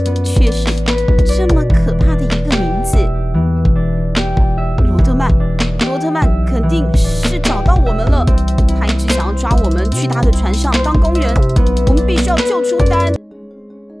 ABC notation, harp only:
X:1
M:4/4
L:1/8
Q:1/4=146
K:Em
V:1 name="Harp"
[B,DBd]2 D2 B2 d2 | E,2 D2 G2 e2 | E,2 D2 G2 e2 | E,2 D2 G2 e2 |
E,2 D2 G2 e2 | C2 E2 c2 e2 | C2 E2 c2 e2 | B,2 D2 B2 d2 |]